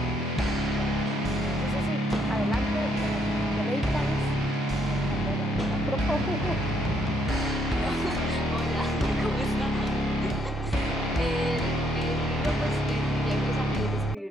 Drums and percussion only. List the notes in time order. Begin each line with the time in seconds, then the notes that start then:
0.39 kick, crash
1.06 snare
1.25 open hi-hat
2.10 snare, open hi-hat
2.54 kick
2.97 open hi-hat
3.83 kick, open hi-hat
4.69 open hi-hat
5.58 snare
5.99 kick
6.20 mid tom
6.41 mid tom
6.85 floor tom
7.07 floor tom
7.29 kick, crash
7.72 kick, ride
8.15 ride
8.58 ride
9.01 kick, snare, ride
9.44 ride
9.87 ride
10.30 ride
10.73 kick, ride
11.16 kick, ride
11.58 ride
12.01 ride
12.45 kick, snare, ride
12.89 ride
13.31 ride
13.75 ride